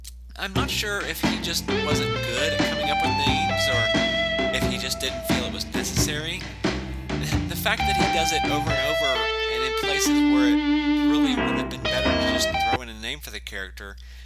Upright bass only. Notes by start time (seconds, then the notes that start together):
0.56 C2
1.24 F2
1.69 G2
1.92 A#2
2.37 G2
2.59 F2
3.04 G2
3.27 G2
3.72 A2
3.95 F2
4.40 C2
4.62 E2
5.30 E2
5.75 E2
5.97 G1
6.66 C2
7.10 D2
7.32 F2
7.78 D2
8.00 C2
8.45 B1
11.38 C2
11.82 C2
12.06 E2
12.50 E2
12.72 G2